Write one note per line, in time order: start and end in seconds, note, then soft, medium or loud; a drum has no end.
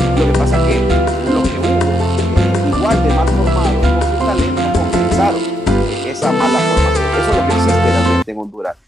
0.00 0.83 C2 medium
0.00 0.13 F3 medium
0.00 0.34 G3 soft
0.00 0.35 B3 medium
0.00 0.13 F4 medium
0.00 0.35 F4 medium
0.00 0.13 F5 medium
0.16 0.46 G3 medium
0.16 0.46 G4 medium
0.16 0.46 G5 medium
0.16 high bongo soft
0.16 short guiro medium
0.16 maracas soft
0.34 0.70 C3 medium
0.34 0.70 E3 medium
0.34 0.70 G3 medium
0.34 0.71 B3 medium
0.34 0.71 E4 medium
0.34 high bongo medium
0.34 long guiro medium
0.34 maracas medium
0.53 0.68 E3 medium
0.53 0.68 E4 medium
0.53 0.68 E5 medium
0.53 high bongo soft
0.53 maracas soft
0.71 0.89 E3 medium
0.71 0.86 G3 medium
0.71 0.89 G3 soft
0.71 0.89 B3 medium
0.71 0.87 E4 medium
0.71 0.86 G4 medium
0.71 0.87 G5 medium
0.71 high bongo medium
0.71 short guiro medium
0.71 maracas medium
0.89 1.41 D2 medium
0.89 1.08 E3 medium
0.89 1.08 G3 medium
0.89 1.07 B3 medium
0.89 1.07 E4 medium
0.89 1.20 F4 medium
0.89 1.20 F5 medium
0.89 1.20 F6 medium
0.89 short guiro medium
0.89 maracas soft
1.07 muted nylon-string guitar stroke medium
1.07 high bongo medium
1.07 long guiro medium
1.07 maracas medium
1.26 1.44 A3 medium
1.26 1.56 C4 medium
1.26 1.44 C4 medium
1.26 1.44 F4 medium
1.26 1.56 C5 medium
1.26 1.57 C6 medium
1.26 high bongo soft
1.26 maracas soft
1.44 2.30 F2 medium
1.44 1.80 D3 medium
1.44 1.81 A3 medium
1.44 1.81 C4 medium
1.44 1.82 F4 medium
1.44 high bongo soft
1.44 low bongo medium
1.44 short guiro medium
1.44 maracas medium
1.63 1.78 F3 medium
1.63 1.78 F4 medium
1.63 1.78 F5 medium
1.63 high bongo soft
1.63 short guiro medium
1.63 maracas soft
1.81 2.17 C3 medium
1.81 1.96 F3 medium
1.81 2.17 A3 medium
1.81 2.18 C4 medium
1.81 2.18 F4 medium
1.81 1.96 F5 medium
1.81 high bongo medium
1.81 long guiro medium
1.81 maracas medium
1.99 2.30 A3 medium
1.99 2.30 A4 medium
1.99 2.30 A5 medium
1.99 high bongo soft
1.99 maracas soft
2.17 2.35 E3 soft
2.17 2.36 A3 soft
2.17 2.36 C4 medium
2.17 2.34 F4 medium
2.17 high bongo medium
2.17 short guiro medium
2.17 maracas medium
2.36 2.70 G2 medium
2.36 2.55 E3 medium
2.36 2.66 F3 medium
2.36 2.54 A3 medium
2.36 2.54 C4 medium
2.36 2.54 F4 medium
2.36 2.66 F4 medium
2.36 2.66 F5 medium
2.36 short guiro medium
2.36 maracas soft
2.54 muted nylon-string guitar stroke medium
2.54 high bongo medium
2.54 long guiro medium
2.54 maracas medium
2.72 2.90 D2 medium
2.72 2.91 B3 medium
2.72 2.87 D4 medium
2.72 2.90 F4 medium
2.72 2.88 D5 medium
2.72 2.88 D6 medium
2.72 high bongo soft
2.72 maracas soft
2.90 3.77 C2 medium
2.90 3.06 F3 medium
2.90 3.27 G3 soft
2.90 3.28 B3 medium
2.90 3.06 F4 medium
2.90 3.28 F4 medium
2.90 3.06 F5 medium
2.90 high bongo soft
2.90 low bongo medium
2.90 short guiro medium
2.90 maracas medium
3.09 3.40 G3 medium
3.09 3.40 G4 medium
3.09 3.40 G5 medium
3.09 high bongo soft
3.09 short guiro medium
3.09 maracas soft
3.27 3.64 C3 medium
3.27 3.63 E3 medium
3.27 3.63 G3 medium
3.27 3.64 B3 medium
3.27 3.65 E4 medium
3.27 high bongo medium
3.27 long guiro medium
3.27 maracas medium
3.46 3.61 E3 medium
3.46 3.62 E4 medium
3.46 3.62 E5 medium
3.46 high bongo soft
3.46 maracas soft
3.64 3.82 E3 soft
3.64 3.82 G3 medium
3.64 3.80 G3 medium
3.64 3.82 B3 medium
3.64 3.81 E4 medium
3.64 3.80 G4 medium
3.64 3.80 G5 medium
3.64 high bongo medium
3.64 short guiro medium
3.64 maracas medium
3.82 4.34 D2 medium
3.82 4.01 E3 soft
3.82 4.01 G3 medium
3.82 4.01 B3 medium
3.82 4.00 E4 medium
3.82 4.13 F4 medium
3.82 4.13 F5 medium
3.82 4.13 F6 medium
3.82 short guiro medium
3.82 maracas soft
4.01 muted nylon-string guitar stroke medium
4.01 high bongo medium
4.01 long guiro medium
4.01 maracas medium
4.19 4.38 A3 medium
4.19 4.50 C4 medium
4.19 4.38 C4 medium
4.19 4.37 F4 medium
4.19 4.50 C5 medium
4.19 4.50 C6 medium
4.19 high bongo soft
4.19 maracas soft
4.38 4.72 F2 medium
4.38 4.74 D3 medium
4.38 4.75 A3 medium
4.38 4.74 C4 medium
4.38 4.75 F4 medium
4.38 high bongo soft
4.38 low bongo medium
4.38 short guiro medium
4.38 maracas medium
4.57 4.72 F3 medium
4.57 4.72 F4 medium
4.57 4.72 F5 medium
4.57 high bongo soft
4.57 short guiro medium
4.57 maracas soft
4.74 4.88 F2 medium
4.74 4.87 F3 medium
4.74 4.87 A3 medium
4.74 4.87 C4 medium
4.74 4.86 E4 medium
4.74 4.86 F4 medium
4.74 4.86 A4 medium
4.74 high bongo loud
4.74 long guiro medium
4.74 maracas medium
4.92 5.06 F2 loud
4.92 5.05 F3 loud
4.92 5.05 A3 loud
4.92 5.05 C4 loud
4.92 5.05 E4 loud
4.92 5.04 F4 loud
4.92 5.05 A4 loud
4.92 high bongo medium
4.92 long guiro loud
4.92 maracas medium
5.11 5.25 F2 loud
5.11 5.23 F3 medium
5.11 5.23 A3 loud
5.11 5.23 C4 loud
5.11 5.24 E4 loud
5.11 5.23 F4 medium
5.11 5.23 A4 medium
5.11 high bongo medium
5.11 long guiro medium
5.11 maracas medium
5.66 5.80 G1 loud
5.66 5.78 G3 medium
5.66 5.78 B3 loud
5.66 5.78 D4 loud
5.66 5.78 F4 loud
5.66 5.78 G4 loud
5.66 5.78 B4 medium
5.66 high bongo loud
5.66 long guiro loud
5.66 maracas medium
6.21 6.39 C3 medium
6.21 6.39 E3 medium
6.21 6.40 G3 medium
6.21 6.39 B3 medium
6.21 6.38 E4 medium
6.21 6.98 A4 loud
6.21 cowbell loud
6.21 long guiro medium
6.21 maracas medium
6.39 6.57 E3 medium
6.39 6.58 G3 medium
6.39 6.55 B3 medium
6.39 6.58 B3 medium
6.39 6.57 E4 medium
6.39 6.55 B4 medium
6.39 6.55 B5 medium
6.39 maracas soft
6.58 6.73 E3 medium
6.58 6.94 E3 medium
6.58 6.94 G3 medium
6.58 6.95 B3 medium
6.58 6.73 E4 medium
6.58 6.95 E4 medium
6.58 6.73 E5 medium
6.58 cowbell medium
6.58 short guiro medium
6.58 maracas soft
6.76 7.28 D2 medium
6.76 7.07 C5 medium
6.76 7.07 C6 medium
6.76 short guiro medium
6.76 maracas medium
6.95 7.34 G4 loud
6.95 muted nylon-string guitar stroke medium
6.95 cowbell loud
6.95 long guiro medium
6.95 maracas medium
7.13 7.43 F4 medium
7.13 7.43 F5 medium
7.13 7.43 F6 medium
7.13 maracas soft
7.31 8.17 F2 loud
7.31 7.49 D3 medium
7.31 7.49 A3 medium
7.31 7.49 C4 medium
7.31 7.53 F4 medium
7.31 7.48 F4 medium
7.31 cowbell medium
7.31 short guiro medium
7.31 maracas soft
7.49 7.64 A3 medium
7.49 7.68 A3 medium
7.49 7.68 C4 medium
7.49 7.67 F4 medium
7.49 7.65 A4 medium
7.49 8.22 A4 loud
7.49 7.65 A5 medium
7.49 cowbell medium
7.49 short guiro medium
7.49 maracas medium
7.67 7.86 C3 medium
7.67 7.86 E3 medium
7.67 7.98 F3 medium
7.67 7.86 A3 medium
7.67 7.86 C4 medium
7.67 7.98 F4 medium
7.67 7.85 F4 medium
7.67 7.98 F5 medium
7.67 cowbell loud
7.67 long guiro medium
7.67 maracas medium
7.86 8.05 E3 medium
7.86 8.04 A3 medium
7.86 8.04 C4 medium
7.86 8.04 F4 medium
7.86 maracas soft
8.04 8.22 A3 medium
8.04 8.20 C4 medium
8.04 8.22 C4 medium
8.04 8.22 F4 medium
8.04 8.20 C5 medium
8.04 8.20 C6 medium
8.04 cowbell medium
8.04 short guiro medium
8.04 maracas soft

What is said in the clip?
Lo que pasa que los que hubo, eh, igual de mal formados, con su talento compensaron. Eh, esa mala formación. Eso es lo que existe realmente en Honduras.